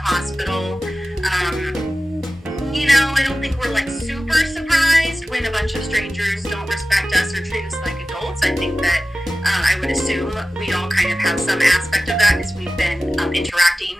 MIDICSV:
0, 0, Header, 1, 5, 480
1, 0, Start_track
1, 0, Key_signature, -5, "minor"
1, 0, Tempo, 351700
1, 639, Time_signature, 4, 2, 24, 8
1, 18430, End_track
2, 0, Start_track
2, 0, Title_t, "Tonewheel organ"
2, 0, Program_c, 0, 16
2, 121, Note_on_c, 0, 65, 68
2, 174, Note_off_c, 0, 65, 0
2, 185, Note_on_c, 0, 68, 86
2, 619, Note_off_c, 0, 68, 0
2, 658, Note_on_c, 0, 70, 99
2, 1122, Note_on_c, 0, 68, 81
2, 1143, Note_off_c, 0, 70, 0
2, 1604, Note_on_c, 0, 66, 95
2, 1616, Note_off_c, 0, 68, 0
2, 1740, Note_off_c, 0, 66, 0
2, 1923, Note_on_c, 0, 66, 105
2, 2409, Note_off_c, 0, 66, 0
2, 2416, Note_on_c, 0, 63, 89
2, 3012, Note_off_c, 0, 63, 0
2, 3355, Note_on_c, 0, 65, 88
2, 3531, Note_off_c, 0, 65, 0
2, 3564, Note_on_c, 0, 63, 92
2, 4275, Note_off_c, 0, 63, 0
2, 4347, Note_on_c, 0, 61, 89
2, 4775, Note_off_c, 0, 61, 0
2, 4994, Note_on_c, 0, 61, 81
2, 5427, Note_off_c, 0, 61, 0
2, 5479, Note_on_c, 0, 58, 90
2, 5909, Note_off_c, 0, 58, 0
2, 5943, Note_on_c, 0, 63, 77
2, 6428, Note_off_c, 0, 63, 0
2, 6439, Note_on_c, 0, 61, 90
2, 6724, Note_on_c, 0, 64, 73
2, 6735, Note_off_c, 0, 61, 0
2, 6896, Note_off_c, 0, 64, 0
2, 6898, Note_on_c, 0, 65, 77
2, 7203, Note_on_c, 0, 69, 85
2, 7205, Note_off_c, 0, 65, 0
2, 8102, Note_off_c, 0, 69, 0
2, 11500, Note_on_c, 0, 61, 60
2, 11509, Note_on_c, 0, 65, 56
2, 11512, Note_on_c, 0, 63, 55
2, 11522, Note_on_c, 0, 66, 56
2, 11525, Note_on_c, 0, 70, 68
2, 12124, Note_off_c, 0, 61, 0
2, 12129, Note_off_c, 0, 65, 0
2, 12130, Note_off_c, 0, 63, 0
2, 12135, Note_off_c, 0, 66, 0
2, 12136, Note_off_c, 0, 70, 0
2, 13409, Note_on_c, 0, 60, 78
2, 13415, Note_on_c, 0, 61, 72
2, 13425, Note_on_c, 0, 65, 72
2, 13434, Note_on_c, 0, 68, 64
2, 13437, Note_on_c, 0, 70, 76
2, 14038, Note_off_c, 0, 60, 0
2, 14041, Note_off_c, 0, 61, 0
2, 14046, Note_off_c, 0, 65, 0
2, 14050, Note_off_c, 0, 68, 0
2, 14052, Note_off_c, 0, 70, 0
2, 15337, Note_on_c, 0, 72, 64
2, 15346, Note_on_c, 0, 65, 53
2, 15347, Note_on_c, 0, 61, 58
2, 15357, Note_on_c, 0, 68, 56
2, 15363, Note_on_c, 0, 70, 75
2, 15961, Note_off_c, 0, 72, 0
2, 15966, Note_off_c, 0, 65, 0
2, 15967, Note_off_c, 0, 61, 0
2, 15972, Note_off_c, 0, 68, 0
2, 15974, Note_off_c, 0, 70, 0
2, 16789, Note_on_c, 0, 61, 66
2, 16792, Note_on_c, 0, 65, 59
2, 16794, Note_on_c, 0, 63, 53
2, 16803, Note_on_c, 0, 66, 59
2, 16805, Note_on_c, 0, 70, 71
2, 16945, Note_off_c, 0, 61, 0
2, 16946, Note_off_c, 0, 65, 0
2, 16947, Note_off_c, 0, 63, 0
2, 16952, Note_off_c, 0, 66, 0
2, 16953, Note_off_c, 0, 70, 0
2, 17741, Note_on_c, 0, 61, 74
2, 17753, Note_on_c, 0, 63, 71
2, 17755, Note_on_c, 0, 65, 67
2, 17766, Note_on_c, 0, 66, 66
2, 17768, Note_on_c, 0, 70, 80
2, 18363, Note_off_c, 0, 61, 0
2, 18369, Note_off_c, 0, 63, 0
2, 18370, Note_off_c, 0, 65, 0
2, 18375, Note_off_c, 0, 66, 0
2, 18376, Note_off_c, 0, 70, 0
2, 18430, End_track
3, 0, Start_track
3, 0, Title_t, "Hollow-body jazz guitar"
3, 0, Program_c, 1, 26
3, 151, Note_on_c, 1, 53, 47
3, 154, Note_on_c, 1, 56, 58
3, 162, Note_on_c, 1, 61, 59
3, 429, Note_off_c, 1, 53, 0
3, 431, Note_off_c, 1, 56, 0
3, 435, Note_off_c, 1, 61, 0
3, 644, Note_on_c, 1, 52, 50
3, 646, Note_on_c, 1, 58, 52
3, 656, Note_on_c, 1, 61, 55
3, 916, Note_off_c, 1, 52, 0
3, 917, Note_off_c, 1, 58, 0
3, 922, Note_off_c, 1, 61, 0
3, 2400, Note_on_c, 1, 51, 54
3, 2410, Note_on_c, 1, 57, 66
3, 2413, Note_on_c, 1, 60, 68
3, 2551, Note_off_c, 1, 51, 0
3, 2555, Note_off_c, 1, 57, 0
3, 2557, Note_off_c, 1, 60, 0
3, 3348, Note_on_c, 1, 51, 60
3, 3355, Note_on_c, 1, 57, 68
3, 3365, Note_on_c, 1, 60, 71
3, 3968, Note_off_c, 1, 51, 0
3, 3971, Note_off_c, 1, 57, 0
3, 3976, Note_off_c, 1, 60, 0
3, 4504, Note_on_c, 1, 53, 65
3, 4508, Note_on_c, 1, 56, 71
3, 4515, Note_on_c, 1, 61, 76
3, 4768, Note_off_c, 1, 53, 0
3, 4770, Note_off_c, 1, 56, 0
3, 4773, Note_off_c, 1, 61, 0
3, 5276, Note_on_c, 1, 53, 51
3, 5287, Note_on_c, 1, 56, 49
3, 5287, Note_on_c, 1, 61, 57
3, 5430, Note_off_c, 1, 53, 0
3, 5435, Note_off_c, 1, 56, 0
3, 5435, Note_off_c, 1, 61, 0
3, 7838, Note_on_c, 1, 51, 53
3, 7854, Note_on_c, 1, 57, 55
3, 7858, Note_on_c, 1, 60, 60
3, 8321, Note_off_c, 1, 51, 0
3, 8329, Note_off_c, 1, 57, 0
3, 8331, Note_off_c, 1, 60, 0
3, 8829, Note_on_c, 1, 68, 77
3, 9112, Note_off_c, 1, 68, 0
3, 9119, Note_on_c, 1, 70, 88
3, 9561, Note_off_c, 1, 70, 0
3, 9609, Note_on_c, 1, 68, 85
3, 9769, Note_off_c, 1, 68, 0
3, 9809, Note_on_c, 1, 68, 76
3, 10234, Note_off_c, 1, 68, 0
3, 10262, Note_on_c, 1, 70, 74
3, 10546, Note_off_c, 1, 70, 0
3, 10552, Note_on_c, 1, 72, 97
3, 10996, Note_off_c, 1, 72, 0
3, 11041, Note_on_c, 1, 70, 78
3, 11205, Note_off_c, 1, 70, 0
3, 11237, Note_on_c, 1, 70, 72
3, 11667, Note_off_c, 1, 70, 0
3, 11719, Note_on_c, 1, 72, 73
3, 11983, Note_off_c, 1, 72, 0
3, 11989, Note_on_c, 1, 73, 96
3, 12435, Note_off_c, 1, 73, 0
3, 12486, Note_on_c, 1, 70, 77
3, 12647, Note_off_c, 1, 70, 0
3, 12697, Note_on_c, 1, 70, 81
3, 13118, Note_off_c, 1, 70, 0
3, 13648, Note_on_c, 1, 72, 80
3, 14356, Note_off_c, 1, 72, 0
3, 14412, Note_on_c, 1, 70, 87
3, 14569, Note_off_c, 1, 70, 0
3, 14605, Note_on_c, 1, 68, 85
3, 14879, Note_off_c, 1, 68, 0
3, 15074, Note_on_c, 1, 73, 90
3, 15789, Note_off_c, 1, 73, 0
3, 15846, Note_on_c, 1, 72, 84
3, 16006, Note_off_c, 1, 72, 0
3, 16028, Note_on_c, 1, 70, 77
3, 16310, Note_off_c, 1, 70, 0
3, 16513, Note_on_c, 1, 77, 92
3, 17227, Note_off_c, 1, 77, 0
3, 17285, Note_on_c, 1, 75, 92
3, 17445, Note_off_c, 1, 75, 0
3, 17472, Note_on_c, 1, 73, 80
3, 17645, Note_off_c, 1, 73, 0
3, 18430, End_track
4, 0, Start_track
4, 0, Title_t, "Tonewheel organ"
4, 0, Program_c, 2, 16
4, 0, Note_on_c, 2, 37, 86
4, 586, Note_off_c, 2, 37, 0
4, 630, Note_on_c, 2, 42, 86
4, 1081, Note_off_c, 2, 42, 0
4, 1114, Note_on_c, 2, 40, 69
4, 1563, Note_off_c, 2, 40, 0
4, 1595, Note_on_c, 2, 37, 80
4, 2510, Note_off_c, 2, 37, 0
4, 2550, Note_on_c, 2, 41, 86
4, 3287, Note_off_c, 2, 41, 0
4, 3332, Note_on_c, 2, 41, 40
4, 3423, Note_off_c, 2, 41, 0
4, 3519, Note_on_c, 2, 36, 84
4, 4433, Note_off_c, 2, 36, 0
4, 4488, Note_on_c, 2, 34, 87
4, 5216, Note_off_c, 2, 34, 0
4, 5270, Note_on_c, 2, 34, 41
4, 5357, Note_off_c, 2, 34, 0
4, 5449, Note_on_c, 2, 29, 85
4, 6177, Note_off_c, 2, 29, 0
4, 6234, Note_on_c, 2, 29, 34
4, 6320, Note_off_c, 2, 29, 0
4, 6406, Note_on_c, 2, 34, 80
4, 7136, Note_off_c, 2, 34, 0
4, 7189, Note_on_c, 2, 34, 38
4, 7277, Note_off_c, 2, 34, 0
4, 7370, Note_on_c, 2, 29, 87
4, 8098, Note_off_c, 2, 29, 0
4, 8137, Note_on_c, 2, 29, 37
4, 8228, Note_off_c, 2, 29, 0
4, 8320, Note_on_c, 2, 41, 81
4, 8787, Note_off_c, 2, 41, 0
4, 8800, Note_on_c, 2, 39, 84
4, 9267, Note_off_c, 2, 39, 0
4, 9277, Note_on_c, 2, 37, 84
4, 9746, Note_off_c, 2, 37, 0
4, 9758, Note_on_c, 2, 41, 83
4, 10226, Note_off_c, 2, 41, 0
4, 10239, Note_on_c, 2, 39, 89
4, 10707, Note_off_c, 2, 39, 0
4, 10721, Note_on_c, 2, 36, 85
4, 10998, Note_off_c, 2, 36, 0
4, 11015, Note_on_c, 2, 36, 41
4, 11106, Note_off_c, 2, 36, 0
4, 11204, Note_on_c, 2, 37, 91
4, 11669, Note_off_c, 2, 37, 0
4, 11682, Note_on_c, 2, 30, 82
4, 12148, Note_off_c, 2, 30, 0
4, 12164, Note_on_c, 2, 34, 84
4, 12629, Note_off_c, 2, 34, 0
4, 12647, Note_on_c, 2, 41, 90
4, 13110, Note_off_c, 2, 41, 0
4, 13122, Note_on_c, 2, 37, 86
4, 13587, Note_off_c, 2, 37, 0
4, 13604, Note_on_c, 2, 39, 83
4, 14069, Note_off_c, 2, 39, 0
4, 14086, Note_on_c, 2, 41, 81
4, 14549, Note_off_c, 2, 41, 0
4, 14566, Note_on_c, 2, 42, 89
4, 15029, Note_off_c, 2, 42, 0
4, 15044, Note_on_c, 2, 44, 90
4, 15508, Note_off_c, 2, 44, 0
4, 15520, Note_on_c, 2, 46, 85
4, 15986, Note_off_c, 2, 46, 0
4, 15998, Note_on_c, 2, 39, 88
4, 16465, Note_off_c, 2, 39, 0
4, 16477, Note_on_c, 2, 41, 86
4, 16944, Note_off_c, 2, 41, 0
4, 16955, Note_on_c, 2, 42, 83
4, 17423, Note_off_c, 2, 42, 0
4, 17441, Note_on_c, 2, 37, 91
4, 17906, Note_off_c, 2, 37, 0
4, 17919, Note_on_c, 2, 39, 84
4, 18385, Note_off_c, 2, 39, 0
4, 18430, End_track
5, 0, Start_track
5, 0, Title_t, "Drums"
5, 156, Note_on_c, 9, 38, 70
5, 156, Note_on_c, 9, 44, 66
5, 156, Note_on_c, 9, 51, 58
5, 293, Note_off_c, 9, 38, 0
5, 293, Note_off_c, 9, 44, 0
5, 293, Note_off_c, 9, 51, 0
5, 459, Note_on_c, 9, 51, 44
5, 596, Note_off_c, 9, 51, 0
5, 635, Note_on_c, 9, 36, 28
5, 637, Note_on_c, 9, 51, 41
5, 772, Note_off_c, 9, 36, 0
5, 774, Note_off_c, 9, 51, 0
5, 1115, Note_on_c, 9, 38, 59
5, 1115, Note_on_c, 9, 44, 51
5, 1115, Note_on_c, 9, 51, 61
5, 1252, Note_off_c, 9, 38, 0
5, 1252, Note_off_c, 9, 44, 0
5, 1252, Note_off_c, 9, 51, 0
5, 1424, Note_on_c, 9, 51, 42
5, 1561, Note_off_c, 9, 51, 0
5, 1597, Note_on_c, 9, 36, 31
5, 1598, Note_on_c, 9, 51, 57
5, 1733, Note_off_c, 9, 36, 0
5, 1734, Note_off_c, 9, 51, 0
5, 2076, Note_on_c, 9, 38, 64
5, 2076, Note_on_c, 9, 44, 55
5, 2076, Note_on_c, 9, 51, 70
5, 2212, Note_off_c, 9, 38, 0
5, 2212, Note_off_c, 9, 44, 0
5, 2212, Note_off_c, 9, 51, 0
5, 2384, Note_on_c, 9, 38, 74
5, 2384, Note_on_c, 9, 51, 63
5, 2521, Note_off_c, 9, 38, 0
5, 2521, Note_off_c, 9, 51, 0
5, 3045, Note_on_c, 9, 38, 62
5, 3045, Note_on_c, 9, 44, 50
5, 3045, Note_on_c, 9, 51, 58
5, 3182, Note_off_c, 9, 38, 0
5, 3182, Note_off_c, 9, 44, 0
5, 3182, Note_off_c, 9, 51, 0
5, 3351, Note_on_c, 9, 51, 40
5, 3487, Note_off_c, 9, 51, 0
5, 3522, Note_on_c, 9, 36, 32
5, 3524, Note_on_c, 9, 51, 61
5, 3659, Note_off_c, 9, 36, 0
5, 3660, Note_off_c, 9, 51, 0
5, 4004, Note_on_c, 9, 38, 71
5, 4004, Note_on_c, 9, 44, 57
5, 4004, Note_on_c, 9, 51, 67
5, 4140, Note_off_c, 9, 38, 0
5, 4140, Note_off_c, 9, 44, 0
5, 4140, Note_off_c, 9, 51, 0
5, 4318, Note_on_c, 9, 51, 44
5, 4454, Note_off_c, 9, 51, 0
5, 4488, Note_on_c, 9, 36, 29
5, 4496, Note_on_c, 9, 51, 49
5, 4624, Note_off_c, 9, 36, 0
5, 4633, Note_off_c, 9, 51, 0
5, 4794, Note_on_c, 9, 36, 53
5, 4803, Note_on_c, 9, 51, 47
5, 4930, Note_off_c, 9, 36, 0
5, 4940, Note_off_c, 9, 51, 0
5, 4977, Note_on_c, 9, 38, 62
5, 4977, Note_on_c, 9, 44, 58
5, 4977, Note_on_c, 9, 51, 68
5, 5114, Note_off_c, 9, 38, 0
5, 5114, Note_off_c, 9, 44, 0
5, 5114, Note_off_c, 9, 51, 0
5, 5279, Note_on_c, 9, 51, 46
5, 5416, Note_off_c, 9, 51, 0
5, 5452, Note_on_c, 9, 36, 33
5, 5459, Note_on_c, 9, 51, 58
5, 5588, Note_off_c, 9, 36, 0
5, 5595, Note_off_c, 9, 51, 0
5, 5932, Note_on_c, 9, 38, 62
5, 5932, Note_on_c, 9, 44, 59
5, 5932, Note_on_c, 9, 51, 58
5, 6068, Note_off_c, 9, 38, 0
5, 6068, Note_off_c, 9, 44, 0
5, 6068, Note_off_c, 9, 51, 0
5, 6241, Note_on_c, 9, 51, 45
5, 6377, Note_off_c, 9, 51, 0
5, 6411, Note_on_c, 9, 36, 25
5, 6413, Note_on_c, 9, 51, 52
5, 6548, Note_off_c, 9, 36, 0
5, 6550, Note_off_c, 9, 51, 0
5, 6889, Note_on_c, 9, 38, 60
5, 6889, Note_on_c, 9, 44, 55
5, 6889, Note_on_c, 9, 51, 60
5, 7026, Note_off_c, 9, 38, 0
5, 7026, Note_off_c, 9, 44, 0
5, 7026, Note_off_c, 9, 51, 0
5, 7195, Note_on_c, 9, 51, 58
5, 7332, Note_off_c, 9, 51, 0
5, 7369, Note_on_c, 9, 36, 30
5, 7380, Note_on_c, 9, 38, 33
5, 7505, Note_off_c, 9, 36, 0
5, 7517, Note_off_c, 9, 38, 0
5, 7673, Note_on_c, 9, 36, 46
5, 7809, Note_off_c, 9, 36, 0
5, 7849, Note_on_c, 9, 38, 69
5, 7849, Note_on_c, 9, 44, 50
5, 7849, Note_on_c, 9, 51, 73
5, 7986, Note_off_c, 9, 38, 0
5, 7986, Note_off_c, 9, 44, 0
5, 7986, Note_off_c, 9, 51, 0
5, 8149, Note_on_c, 9, 51, 42
5, 8285, Note_off_c, 9, 51, 0
5, 8317, Note_on_c, 9, 51, 45
5, 8321, Note_on_c, 9, 36, 17
5, 8454, Note_off_c, 9, 51, 0
5, 8458, Note_off_c, 9, 36, 0
5, 8800, Note_on_c, 9, 36, 22
5, 8800, Note_on_c, 9, 38, 66
5, 8800, Note_on_c, 9, 44, 54
5, 8800, Note_on_c, 9, 51, 64
5, 8936, Note_off_c, 9, 38, 0
5, 8936, Note_off_c, 9, 44, 0
5, 8936, Note_off_c, 9, 51, 0
5, 8937, Note_off_c, 9, 36, 0
5, 9103, Note_on_c, 9, 51, 45
5, 9239, Note_off_c, 9, 51, 0
5, 9277, Note_on_c, 9, 51, 55
5, 9279, Note_on_c, 9, 36, 20
5, 9414, Note_off_c, 9, 51, 0
5, 9415, Note_off_c, 9, 36, 0
5, 9758, Note_on_c, 9, 38, 69
5, 9758, Note_on_c, 9, 44, 53
5, 9758, Note_on_c, 9, 51, 71
5, 9760, Note_on_c, 9, 36, 20
5, 9894, Note_off_c, 9, 38, 0
5, 9894, Note_off_c, 9, 44, 0
5, 9894, Note_off_c, 9, 51, 0
5, 9896, Note_off_c, 9, 36, 0
5, 10057, Note_on_c, 9, 51, 42
5, 10193, Note_off_c, 9, 51, 0
5, 10237, Note_on_c, 9, 51, 51
5, 10240, Note_on_c, 9, 36, 19
5, 10373, Note_off_c, 9, 51, 0
5, 10376, Note_off_c, 9, 36, 0
5, 10723, Note_on_c, 9, 36, 25
5, 10723, Note_on_c, 9, 38, 64
5, 10723, Note_on_c, 9, 44, 60
5, 10723, Note_on_c, 9, 51, 62
5, 10859, Note_off_c, 9, 38, 0
5, 10859, Note_off_c, 9, 44, 0
5, 10859, Note_off_c, 9, 51, 0
5, 10860, Note_off_c, 9, 36, 0
5, 11033, Note_on_c, 9, 51, 66
5, 11170, Note_off_c, 9, 51, 0
5, 11206, Note_on_c, 9, 36, 18
5, 11342, Note_off_c, 9, 36, 0
5, 11686, Note_on_c, 9, 36, 20
5, 11690, Note_on_c, 9, 38, 65
5, 11690, Note_on_c, 9, 44, 55
5, 11690, Note_on_c, 9, 51, 73
5, 11823, Note_off_c, 9, 36, 0
5, 11826, Note_off_c, 9, 38, 0
5, 11826, Note_off_c, 9, 44, 0
5, 11826, Note_off_c, 9, 51, 0
5, 11990, Note_on_c, 9, 51, 49
5, 12127, Note_off_c, 9, 51, 0
5, 12164, Note_on_c, 9, 51, 49
5, 12165, Note_on_c, 9, 36, 25
5, 12301, Note_off_c, 9, 51, 0
5, 12302, Note_off_c, 9, 36, 0
5, 12644, Note_on_c, 9, 38, 64
5, 12644, Note_on_c, 9, 44, 49
5, 12644, Note_on_c, 9, 51, 69
5, 12647, Note_on_c, 9, 36, 23
5, 12781, Note_off_c, 9, 38, 0
5, 12781, Note_off_c, 9, 44, 0
5, 12781, Note_off_c, 9, 51, 0
5, 12783, Note_off_c, 9, 36, 0
5, 12956, Note_on_c, 9, 51, 44
5, 13092, Note_off_c, 9, 51, 0
5, 13128, Note_on_c, 9, 36, 21
5, 13134, Note_on_c, 9, 51, 64
5, 13265, Note_off_c, 9, 36, 0
5, 13270, Note_off_c, 9, 51, 0
5, 13609, Note_on_c, 9, 36, 25
5, 13610, Note_on_c, 9, 38, 65
5, 13610, Note_on_c, 9, 44, 55
5, 13610, Note_on_c, 9, 51, 76
5, 13745, Note_off_c, 9, 36, 0
5, 13747, Note_off_c, 9, 38, 0
5, 13747, Note_off_c, 9, 44, 0
5, 13747, Note_off_c, 9, 51, 0
5, 14089, Note_on_c, 9, 36, 19
5, 14090, Note_on_c, 9, 51, 54
5, 14225, Note_off_c, 9, 36, 0
5, 14227, Note_off_c, 9, 51, 0
5, 14569, Note_on_c, 9, 36, 17
5, 14574, Note_on_c, 9, 38, 67
5, 14574, Note_on_c, 9, 44, 46
5, 14574, Note_on_c, 9, 51, 64
5, 14705, Note_off_c, 9, 36, 0
5, 14710, Note_off_c, 9, 38, 0
5, 14710, Note_off_c, 9, 44, 0
5, 14710, Note_off_c, 9, 51, 0
5, 14878, Note_on_c, 9, 51, 46
5, 15014, Note_off_c, 9, 51, 0
5, 15045, Note_on_c, 9, 36, 19
5, 15052, Note_on_c, 9, 51, 59
5, 15182, Note_off_c, 9, 36, 0
5, 15189, Note_off_c, 9, 51, 0
5, 15524, Note_on_c, 9, 36, 21
5, 15525, Note_on_c, 9, 38, 75
5, 15525, Note_on_c, 9, 44, 59
5, 15525, Note_on_c, 9, 51, 75
5, 15661, Note_off_c, 9, 36, 0
5, 15661, Note_off_c, 9, 38, 0
5, 15661, Note_off_c, 9, 44, 0
5, 15661, Note_off_c, 9, 51, 0
5, 15829, Note_on_c, 9, 51, 47
5, 15965, Note_off_c, 9, 51, 0
5, 15998, Note_on_c, 9, 51, 50
5, 15999, Note_on_c, 9, 36, 21
5, 16134, Note_off_c, 9, 51, 0
5, 16135, Note_off_c, 9, 36, 0
5, 16153, Note_on_c, 9, 38, 29
5, 16289, Note_off_c, 9, 38, 0
5, 16315, Note_on_c, 9, 38, 47
5, 16451, Note_off_c, 9, 38, 0
5, 16478, Note_on_c, 9, 36, 21
5, 16478, Note_on_c, 9, 38, 65
5, 16478, Note_on_c, 9, 44, 48
5, 16478, Note_on_c, 9, 51, 65
5, 16615, Note_off_c, 9, 36, 0
5, 16615, Note_off_c, 9, 38, 0
5, 16615, Note_off_c, 9, 44, 0
5, 16615, Note_off_c, 9, 51, 0
5, 16784, Note_on_c, 9, 36, 59
5, 16791, Note_on_c, 9, 51, 45
5, 16921, Note_off_c, 9, 36, 0
5, 16927, Note_off_c, 9, 51, 0
5, 16961, Note_on_c, 9, 36, 21
5, 16964, Note_on_c, 9, 51, 61
5, 17097, Note_off_c, 9, 36, 0
5, 17100, Note_off_c, 9, 51, 0
5, 17129, Note_on_c, 9, 38, 27
5, 17265, Note_off_c, 9, 38, 0
5, 17289, Note_on_c, 9, 38, 45
5, 17425, Note_off_c, 9, 38, 0
5, 17441, Note_on_c, 9, 36, 22
5, 17445, Note_on_c, 9, 38, 70
5, 17445, Note_on_c, 9, 44, 53
5, 17445, Note_on_c, 9, 51, 69
5, 17577, Note_off_c, 9, 36, 0
5, 17581, Note_off_c, 9, 38, 0
5, 17581, Note_off_c, 9, 44, 0
5, 17581, Note_off_c, 9, 51, 0
5, 17757, Note_on_c, 9, 51, 45
5, 17893, Note_off_c, 9, 51, 0
5, 17922, Note_on_c, 9, 36, 18
5, 17927, Note_on_c, 9, 51, 51
5, 18058, Note_off_c, 9, 36, 0
5, 18064, Note_off_c, 9, 51, 0
5, 18430, End_track
0, 0, End_of_file